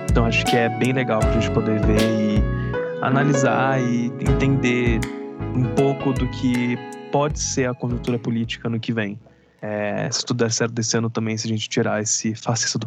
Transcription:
0.00 1.20 D3 medium
0.00 1.22 F#3 medium
0.00 2.70 A3 medium
0.00 1.23 C#4 medium
0.00 1.25 D4 medium
0.00 1.20 E4 medium
0.00 1.24 E4 medium
0.00 0.53 F#4 medium
0.00 1.24 A4 loud
0.00 1.19 C#5 medium
0.00 0.42 E5 loud
0.08 0.42 A1 medium
0.08 kick loud
0.08 closed hi-hat medium
0.45 1.24 F#5 medium
0.45 snare loud
0.45 closed hi-hat medium
0.85 closed hi-hat medium
1.21 1.56 F#1 loud
1.21 2.73 E3 medium
1.21 1.68 F#3 loud
1.21 1.68 A3 medium
1.21 1.69 C#4 medium
1.21 1.69 E4 medium
1.21 2.73 G#4 medium
1.21 1.69 G#4 loud
1.21 2.00 E5 loud
1.21 kick loud
1.21 closed hi-hat medium
1.82 1.97 A1 medium
1.82 2.74 F#3 medium
1.82 2.74 A3 medium
1.82 2.75 C#4 medium
1.82 2.75 E4 medium
1.82 2.76 F#4 medium
1.82 kick medium
1.82 cross-stick medium
1.97 2.76 C#5 loud
1.97 snare loud
1.97 closed hi-hat medium
2.36 2.70 B1 loud
2.36 kick loud
2.73 4.25 C#3 medium
2.73 4.25 B3 medium
2.73 4.25 G#4 medium
2.73 3.36 B4 medium
3.12 4.03 A3 medium
3.12 4.04 B3 medium
3.12 4.04 C#4 medium
3.12 4.04 E4 medium
3.12 3.21 F#4 medium
3.21 4.08 G#4 medium
3.34 3.84 C#5 medium
4.25 4.60 A1 loud
4.25 7.27 C#3 medium
4.25 4.72 A3 loud
4.25 7.27 B3 medium
4.25 4.72 B3 loud
4.25 4.72 C#4 medium
4.25 4.73 E4 medium
4.25 4.73 G#4 loud
4.25 10.30 G#5 medium
4.25 kick loud
4.25 closed hi-hat medium
4.86 5.01 B1 medium
4.86 5.30 A3 medium
4.86 5.30 B3 medium
4.86 5.30 C#4 medium
4.86 5.31 E4 medium
4.86 5.31 G#4 medium
4.86 kick medium
5.02 finger snap loud
5.02 closed hi-hat medium
5.39 5.74 G#1 medium
5.39 5.57 A3 medium
5.39 5.57 B3 medium
5.39 5.58 C#4 medium
5.39 5.58 E4 medium
5.39 5.58 G#4 medium
5.61 6.80 A3 medium
5.61 6.80 B3 medium
5.61 6.81 C#4 medium
5.61 6.81 E4 medium
5.61 6.81 B4 medium
5.78 5.99 G#4 medium
5.78 5.99 E5 medium
5.78 closed hi-hat medium
6.00 6.16 E4 medium
6.00 6.15 C#5 medium
6.00 muted fingered electric bass stroke soft
6.16 6.50 G#1 medium
6.16 6.52 B4 medium
6.16 kick medium
6.16 closed hi-hat medium
6.54 6.75 C#4 medium
6.54 6.75 A4 medium
6.54 finger snap loud
6.54 closed hi-hat medium
6.76 7.28 B3 medium
6.76 7.27 G#4 medium
6.93 closed hi-hat medium
7.30 7.64 F#1 loud
7.30 10.31 E3 medium
7.30 10.31 A3 medium
7.30 kick loud
7.89 8.04 A1 medium
7.89 8.46 F#3 medium
7.89 8.47 A3 medium
7.89 8.47 C#4 medium
7.89 8.47 E4 medium
7.89 8.48 G#4 medium
7.89 kick medium
8.07 finger snap loud
8.44 8.78 B1 medium
8.44 kick medium
8.65 9.09 F#3 medium
8.65 9.10 A3 medium
8.65 9.10 C#4 medium
8.65 9.10 E4 medium
8.65 9.11 A4 medium
9.04 muted fingered electric bass stroke soft
9.20 9.53 C#2 medium
9.20 10.11 F#3 medium
9.20 10.11 A3 medium
9.20 10.12 C#4 medium
9.20 10.12 E4 medium
9.20 9.29 A#4 medium
9.29 10.16 B4 loud
9.42 9.58 C#4 medium
9.42 9.57 A4 medium
9.58 9.79 E4 medium
9.58 9.79 C#5 medium
9.58 finger snap loud
9.80 10.16 B4 medium
10.18 10.54 C#4 medium
10.18 10.54 A4 medium

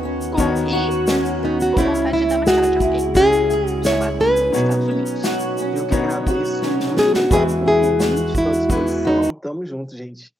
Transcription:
0.00 1.73 D#2 medium
0.00 0.37 D#3 medium
0.00 1.73 D#3 medium
0.00 1.77 D#3 medium
0.00 0.38 B3 medium
0.00 1.73 B3 medium
0.00 1.73 C#4 medium
0.00 1.07 C#4 medium
0.00 0.38 D#4 medium
0.00 0.39 F#4 medium
0.00 0.72 F#4 medium
0.00 0.70 B4 medium
0.00 0.40 C#5 medium
0.21 shaker medium
0.37 1.43 D#3 medium
0.37 1.41 B3 medium
0.37 1.43 B3 medium
0.37 1.43 D#4 medium
0.37 1.44 F#4 medium
0.37 1.44 C#5 loud
0.37 kick loud
0.37 shaker medium
0.56 shaker soft
0.73 1.83 F#4 medium
0.91 shaker soft
1.07 2.12 C#4 medium
1.07 snare loud
1.07 shaker medium
1.25 shaker soft
1.43 1.84 B3 medium
1.43 1.59 D#4 medium
1.60 1.77 F#4 medium
1.60 shaker medium
1.76 4.51 C#2 medium
1.76 4.51 C#3 medium
1.76 4.54 C#3 loud
1.76 2.81 G#3 medium
1.76 4.51 G#3 medium
1.76 2.82 C#4 medium
1.76 4.51 E4 medium
1.76 2.82 E4 medium
1.76 2.12 E4 loud
1.76 1.84 C5 medium
1.76 kick loud
1.76 shaker medium
1.85 2.86 C#5 medium
1.95 shaker medium
2.13 2.80 E4 medium
2.13 2.48 E4 medium
2.30 shaker medium
2.46 3.18 F#4 medium
2.46 3.49 G#4 medium
2.46 snare loud
2.46 shaker medium
2.63 shaker medium
2.80 3.84 E4 medium
2.80 kick medium
2.80 shaker medium
2.99 shaker medium
3.14 4.20 G#3 medium
3.14 4.20 C#4 medium
3.14 4.20 E4 medium
3.14 3.70 G#4 loud
3.14 4.21 C#5 medium
3.14 kick medium
3.14 shaker medium
3.33 shaker soft
3.50 4.61 G#4 medium
3.50 shaker medium
3.67 3.86 F#4 loud
3.67 shaker soft
3.84 4.61 E4 medium
3.84 4.20 C#5 loud
3.84 snare loud
3.84 shaker medium
4.01 shaker soft
4.19 4.88 C#4 medium
4.19 7.05 B4 loud
4.19 snare soft
4.36 shaker medium
4.52 7.28 B2 medium
4.52 7.31 B2 medium
4.52 7.28 F#3 medium
4.52 5.58 B3 medium
4.52 7.27 C#4 medium
4.52 5.58 D#4 medium
4.52 7.27 D#4 medium
4.52 5.59 F#4 medium
4.52 5.59 C#5 medium
4.52 shaker medium
4.71 shaker medium
4.88 5.57 C#4 medium
5.06 shaker medium
5.24 6.27 F#4 medium
5.24 snare loud
5.24 shaker medium
5.40 shaker medium
5.58 6.61 C#4 medium
5.58 shaker medium
5.76 shaker medium
5.90 6.96 B3 medium
5.90 6.97 D#4 medium
5.90 6.97 F#4 medium
5.90 6.98 C#5 medium
5.90 kick loud
5.90 shaker medium
6.10 shaker soft
6.27 7.69 F#4 medium
6.27 kick medium
6.27 shaker medium
6.45 shaker soft
6.62 7.38 C#4 medium
6.62 snare medium
6.80 snare medium
6.96 8.69 B3 medium
6.96 7.15 G#4 medium
6.96 snare medium
7.14 7.32 F#4 medium
7.14 snare medium
7.30 9.30 E2 medium
7.30 9.30 E3 medium
7.30 7.37 G3 medium
7.30 9.30 G#3 medium
7.30 8.36 E4 medium
7.30 8.36 F#4 medium
7.30 9.30 F#4 medium
7.30 7.42 G#4 loud
7.30 8.36 B4 medium
7.30 kick loud
7.30 shaker medium
7.36 8.39 G#3 medium
7.49 shaker soft
7.66 8.35 E4 medium
7.66 8.32 G#4 medium
7.83 shaker medium
8.00 9.04 F#4 medium
8.00 snare loud
8.00 shaker medium
8.16 shaker medium
8.35 8.71 E4 medium
8.35 kick medium
8.35 shaker medium
8.53 shaker medium
8.68 9.30 E3 medium
8.68 9.30 G#3 medium
8.68 9.30 B3 medium
8.68 9.30 F#4 medium
8.68 9.30 B4 medium
8.68 kick loud
8.68 shaker medium
8.73 9.06 E4 medium
8.87 shaker soft
9.05 9.30 D#4 medium
9.05 9.30 F#4 medium
9.23 shaker soft

